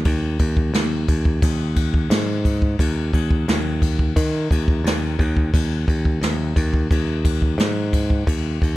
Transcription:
0.05 D#2, kick, crash
0.39 D#2, kick, crash
0.57 kick
0.74 D#2, snare, crash
1.08 D#2, kick, crash
1.25 kick
1.42 D#2, kick, crash
1.76 kick, crash
1.94 kick
2.10 G#2, snare, crash
2.45 kick, crash
2.62 kick
2.79 D#2, kick, crash
3.13 D#2, kick, crash
3.31 kick
3.48 D#2, snare, crash
3.82 kick, crash
3.99 kick
4.16 D#3, kick, crash
4.51 D#2, kick, crash
4.68 kick
4.84 D#2, snare, crash
5.19 D#2, kick, crash
5.37 kick
5.54 D#2, kick, crash
5.88 D#2, kick, crash
6.05 kick
6.21 D#2, snare, crash
6.56 D#2, kick, crash
6.74 kick
6.91 D#2, kick, crash
7.25 kick, crash
7.42 kick
7.58 G#2, snare, crash
7.93 kick, crash
8.10 kick
8.27 D#2, kick, crash
8.62 D#2, kick, crash

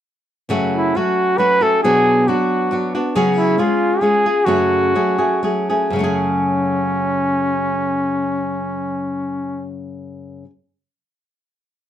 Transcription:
0.49 F#2 C#3 F#3 A3 C#4 F#4
0.76 E4
0.95 F#3 A3 C#4 F#4
1.38 F#3 A3 C#4 F#4 B4
1.61 F#3 A3 C#4 F#4 A4
1.83 B2 F#3 B3 D4 F#4 G#4
2.28 F#3 B3 D4 F#4
2.71 F#3 B3 D4 F#4
2.95 B3 D4 F#4
3.15 C#3 F#3 C#4 F#4 G#4
3.38 E4
3.58 G#3 C#4 F4 G#4
4.01 G#3 C#4 F4 G#4
4.26 C#4 F4 G#4
4.45 F#2 C#3 F#3 A3 C#4 F#4 G#4
4.95 F#3 A3 C#4 G#4
5.18 F#3 A3 C#4 G#4
5.43 F#3 A3 C#4 G#4
5.69 F#3 A3 C#4 G#4
5.90 F#2 C#3 C#4
5.96 F#3 A3
6.00 C#4 G#4

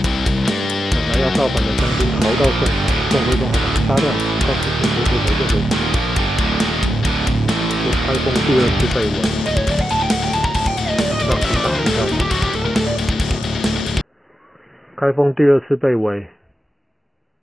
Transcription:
0.04 C2 C3 G3 C4, kick, ride
0.26 C2 C3 G3, kick, ride
0.48 G2 G3 D4 G4, snare, ride
0.70 ride
0.92 D#2 D#3 A#3 D#4, kick, ride
1.14 F#2 F#3 C#4 F#4, kick, ride
1.35 C2 C3 G3 C4, snare, ride
1.57 C2 C3 G3 C4, kick, ride
1.78 D1 D2 A2 D3, kick, crash
2.00 D1 D2 A2, kick, ride
2.22 D#1 D#2 A#2 D#3, snare, ride
2.44 A#1 A#2 F3 A#3, kick, ride
2.66 G1 G2 D3 G3, kick, ride
2.88 D1 D2 A2 D3, kick, ride
3.10 D#1 D#2 A#2 D#3, snare, ride
3.32 D1 D2 A2, kick, ride
3.54 D1 D2 A2 D3, kick, ride
3.75 D1 D2 A2, kick, ride
3.97 A1 A2 E3 A3, snare, ride
4.20 ride
4.41 D#1 D#2 A#2 D#3, kick, ride
4.63 ride
4.84 D1 D2 A2 D3, snare, ride
5.05 G1 G2 D3 G3, kick, ride
5.27 D1 D2 A2 D3, kick, ride
5.49 D1 D2 A2, kick, ride
5.71 D#1 D#2 A#2 D#3, snare, ride
5.94 A#1 A#2 F3 A#3, kick, ride
6.16 G1 G2 D3 G3, kick, ride
6.38 D1 D2 A2 D3, kick, ride
6.60 D#1 D#2 A#2 D#3, snare, ride
6.82 D1 D2 A2, kick, ride
7.03 D1 D2 A2 D3, kick, ride
7.25 D1 D2 A2, kick, ride
7.48 A1 A2 E3 A3, snare, ride
7.71 ride
7.92 D#1 D#2 A#2 D#3, kick, ride
8.15 ride
8.36 D1 D2 A2 D3, snare, ride
8.58 G1 G2 D3 G3, snare
8.68 floor tom
8.80 D1 D2 A2 D3, kick, crash
8.91 kick
9.02 D1 D2 A2, crash
9.14 D2 A2
9.24 D1 D2 A2, snare, crash
9.46 D1 D2 A2 D#5, crash
9.57 D2 A2 C#5, kick
9.67 D1 D2 A2 D5, kick, crash
9.79 F#5, kick
9.89 D1 D2 A2 A5, crash
10.00 D2 A2 G5
10.10 D1 D2 A2 F#5, snare, crash
10.22 D2 A2 G5
10.33 D1 D2 A2 A5, crash
10.44 D2 A2 A#5, kick
10.54 D1 D2 A2 A5, kick, crash
10.66 G5, kick
10.77 D1 D2 A2 F#5, crash
10.88 D2 A2 D#5
10.99 D1 D2 A2 D5, snare, crash
11.11 D#5
11.19 D1 D2 A2 D5, crash
11.30 D2 A2 C5, kick
11.37 D#5
11.41 A1 A2 E3 A3 E5, kick, crash
11.54 D5, kick
11.64 D2 A2 E3 C5, crash
11.75 A2 E3 A#4
11.86 D#1 D#2 A#2 D#3 A4, snare, crash
11.98 D#2 A#2 G4
12.08 D#1 D#2 A#2, crash
12.12 D#4
12.20 D#2 A#2 G4, kick
12.30 D1 D2 A2 D3 F#4, kick, crash
12.42 G4, kick
12.53 D1 D2 A2 A4, crash
12.65 D2 A2 A#4
12.75 D1 D2 A2 A4, snare, crash
12.87 D5
12.98 D1 D2 A2, crash
13.09 D2 A2, kick
13.20 D1 D2 A2, kick, crash
13.31 kick
13.42 D1 D2 A2, crash
13.55 D2 A2
13.64 D1 D2 A2, snare, crash
13.76 D2 A2
13.86 D1 D2 A2, crash
13.97 A2, kick

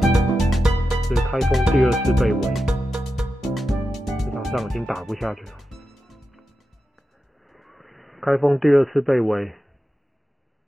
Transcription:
0.02 E1 G3 B3 E4 G5, closed hi-hat
0.14 kick, closed hi-hat, cowbell
0.28 G3 B3 E4
0.39 E1 A5, closed hi-hat
0.52 cross-stick, closed hi-hat
0.65 B5, kick, closed hi-hat, cowbell
0.90 B5, closed hi-hat, cowbell
1.03 closed hi-hat
1.16 A5, kick, closed hi-hat, cowbell
1.41 E1 G5, closed hi-hat
1.50 G5
1.54 G5, cross-stick, closed hi-hat
1.66 C2 G3 C4 E4 G5, kick, closed hi-hat, cowbell
1.73 G5
1.81 G5
1.92 G5, closed hi-hat, cowbell
2.05 C2 G3 C4 E4, closed hi-hat
2.17 kick, closed hi-hat, cowbell
2.29 G3 C4 E4
2.42 C2 E5, closed hi-hat
2.56 cross-stick, closed hi-hat
2.68 kick, closed hi-hat, cowbell
2.93 closed hi-hat, cowbell
3.06 closed hi-hat
3.18 kick, closed hi-hat, cowbell
3.43 C2 G3 C4 E4, closed hi-hat
3.57 cross-stick, closed hi-hat
3.68 G1 A3 D4 G4 D5, kick, closed hi-hat
3.94 closed hi-hat
4.07 G1 A3 D4 G4 F#5, closed hi-hat
4.19 kick, closed hi-hat
4.32 A3 D4 G4
4.45 G1 G5, closed hi-hat
4.58 cross-stick, closed hi-hat
4.70 A5, kick, closed hi-hat
4.79 A5
4.86 A5
4.93 A5, closed hi-hat
5.01 A5
5.09 A5, closed hi-hat
5.21 B5, kick, closed hi-hat
5.46 G1 A5, closed hi-hat
5.59 cross-stick, closed hi-hat
5.71 A1 A3 C4 E4 E6, kick, closed hi-hat
5.79 E6
5.86 E6
5.94 E6, closed hi-hat
6.02 E6
6.09 A1 A3 C4 E4 E6, cross-stick, closed hi-hat
6.17 E6
6.22 E6, kick, closed hi-hat
6.32 A3 C4 E4 E6
6.40 E6
6.47 A1 E6, closed hi-hat
6.55 E6
6.60 E6, cross-stick, closed hi-hat
6.70 E6, kick, closed hi-hat
6.78 E6
6.85 E6
6.93 E6
6.98 E6, closed hi-hat
7.08 E6, closed hi-hat
7.23 kick, closed hi-hat
7.48 A1 A3 C4 E4, closed hi-hat
7.62 cross-stick, closed hi-hat

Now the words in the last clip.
所以开封第二次被围，这场仗已经打不下去了。开封第二次被围，